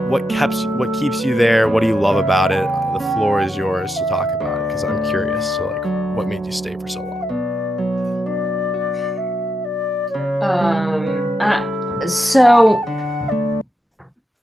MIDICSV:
0, 0, Header, 1, 3, 480
1, 0, Start_track
1, 0, Tempo, 892857
1, 874, Time_signature, 6, 3, 24, 8
1, 874, Tempo, 921659
1, 1834, Tempo, 958466
1, 4234, Tempo, 937500
1, 5194, Tempo, 916031
1, 6154, Tempo, 890208
1, 7041, End_track
2, 0, Start_track
2, 0, Title_t, "Flute"
2, 0, Program_c, 0, 73
2, 0, Note_on_c, 0, 71, 60
2, 161, Note_on_c, 0, 69, 67
2, 169, Note_off_c, 0, 71, 0
2, 641, Note_on_c, 0, 71, 67
2, 649, Note_off_c, 0, 69, 0
2, 879, Note_off_c, 0, 71, 0
2, 890, Note_on_c, 0, 73, 74
2, 1133, Note_on_c, 0, 76, 73
2, 1141, Note_off_c, 0, 73, 0
2, 1332, Note_on_c, 0, 81, 59
2, 1340, Note_off_c, 0, 76, 0
2, 1353, Note_on_c, 0, 79, 80
2, 1361, Note_off_c, 0, 81, 0
2, 1593, Note_off_c, 0, 79, 0
2, 1596, Note_on_c, 0, 79, 78
2, 1819, Note_off_c, 0, 79, 0
2, 1842, Note_on_c, 0, 78, 81
2, 2081, Note_on_c, 0, 76, 75
2, 2088, Note_off_c, 0, 78, 0
2, 2324, Note_on_c, 0, 74, 70
2, 2332, Note_off_c, 0, 76, 0
2, 3275, Note_off_c, 0, 74, 0
2, 3514, Note_on_c, 0, 78, 53
2, 3714, Note_on_c, 0, 76, 36
2, 3721, Note_off_c, 0, 78, 0
2, 3752, Note_on_c, 0, 74, 56
2, 3760, Note_off_c, 0, 76, 0
2, 3994, Note_on_c, 0, 73, 55
2, 4001, Note_off_c, 0, 74, 0
2, 4231, Note_on_c, 0, 74, 64
2, 4238, Note_off_c, 0, 73, 0
2, 4700, Note_on_c, 0, 76, 59
2, 4708, Note_off_c, 0, 74, 0
2, 4942, Note_on_c, 0, 74, 66
2, 4949, Note_off_c, 0, 76, 0
2, 5168, Note_off_c, 0, 74, 0
2, 5171, Note_on_c, 0, 73, 68
2, 5221, Note_on_c, 0, 74, 56
2, 5229, Note_off_c, 0, 73, 0
2, 5247, Note_on_c, 0, 73, 68
2, 5254, Note_off_c, 0, 74, 0
2, 5531, Note_off_c, 0, 73, 0
2, 5646, Note_on_c, 0, 71, 74
2, 5891, Note_on_c, 0, 69, 73
2, 5899, Note_off_c, 0, 71, 0
2, 6377, Note_on_c, 0, 81, 94
2, 6385, Note_off_c, 0, 69, 0
2, 6616, Note_on_c, 0, 78, 85
2, 6624, Note_off_c, 0, 81, 0
2, 6865, Note_on_c, 0, 74, 76
2, 6873, Note_off_c, 0, 78, 0
2, 7041, Note_off_c, 0, 74, 0
2, 7041, End_track
3, 0, Start_track
3, 0, Title_t, "Harp"
3, 0, Program_c, 1, 46
3, 0, Note_on_c, 1, 42, 41
3, 0, Note_on_c, 1, 50, 42
3, 0, Note_on_c, 1, 54, 41
3, 157, Note_on_c, 1, 57, 42
3, 880, Note_on_c, 1, 40, 50
3, 900, Note_off_c, 1, 42, 0
3, 900, Note_off_c, 1, 50, 0
3, 900, Note_off_c, 1, 54, 0
3, 1119, Note_on_c, 1, 49, 45
3, 1352, Note_on_c, 1, 52, 41
3, 1587, Note_on_c, 1, 61, 47
3, 1910, Note_off_c, 1, 57, 0
3, 2301, Note_on_c, 1, 38, 49
3, 2329, Note_off_c, 1, 40, 0
3, 2329, Note_off_c, 1, 49, 0
3, 2329, Note_off_c, 1, 52, 0
3, 2331, Note_off_c, 1, 61, 0
3, 2539, Note_on_c, 1, 45, 43
3, 2780, Note_on_c, 1, 50, 37
3, 2807, Note_off_c, 1, 45, 0
3, 3021, Note_on_c, 1, 54, 39
3, 3748, Note_on_c, 1, 47, 41
3, 3777, Note_off_c, 1, 38, 0
3, 3777, Note_off_c, 1, 50, 0
3, 3777, Note_off_c, 1, 54, 0
3, 3993, Note_on_c, 1, 54, 34
3, 4233, Note_on_c, 1, 62, 34
3, 4478, Note_on_c, 1, 66, 39
3, 5196, Note_on_c, 1, 49, 51
3, 5222, Note_off_c, 1, 47, 0
3, 5222, Note_off_c, 1, 54, 0
3, 5228, Note_off_c, 1, 62, 0
3, 5437, Note_on_c, 1, 55, 43
3, 5469, Note_off_c, 1, 66, 0
3, 5680, Note_on_c, 1, 61, 41
3, 5918, Note_on_c, 1, 64, 52
3, 6638, Note_on_c, 1, 50, 55
3, 6665, Note_off_c, 1, 49, 0
3, 6665, Note_off_c, 1, 55, 0
3, 6671, Note_off_c, 1, 61, 0
3, 6879, Note_on_c, 1, 57, 47
3, 7041, Note_off_c, 1, 50, 0
3, 7041, Note_off_c, 1, 57, 0
3, 7041, Note_off_c, 1, 64, 0
3, 7041, End_track
0, 0, End_of_file